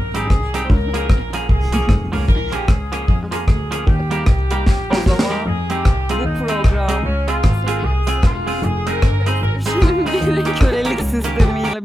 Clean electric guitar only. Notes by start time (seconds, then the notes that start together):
0.14 G3 C4 D#4 G4
0.54 G3 C4 D#4 G4
0.94 F3 A#3 C#4 G#4
1.33 F3 A#3 C#4 G#4
1.72 F3 A#3 C#4 G#4
2.12 F3 A#3 C#4 G#4
2.52 F3 A#3 C#4 G#4
2.92 F3 A#3 C#4 G#4
3.31 F3 A#3 C#4 G#4
3.71 F3 A#3 C#4 G#4
4.11 G3 A#3 D#4 G4
4.51 G3 A#3 D#4 G4
4.90 G3 A#3 D#4 G4
5.30 G3 A#3 D#4 G4
5.70 G#3 C4 D#4 G#4
6.09 G#3 C4 D#4 G#4
6.49 G#3 C4 D#4 G#4
6.88 G#3 C4 D#4 G#4
7.28 G#3 C4 F4 G#4
7.67 G#3 C4 F4 G#4
8.07 G#3 C4 F4 G#4
8.47 G#3 C4 F4 G#4
8.87 G#3 C4 D#4 G#4
9.26 G#3 C4 D#4 G#4
9.66 G#3 C4 D#4 G#4
10.06 G#3 C4 D#4 G#4
10.45 D#3 A#3 C#4 G4
10.85 D#3 A#3 C#4 G4
11.24 D#3 A#3 C#4 G4
11.64 D#3 A#3 C#4 G4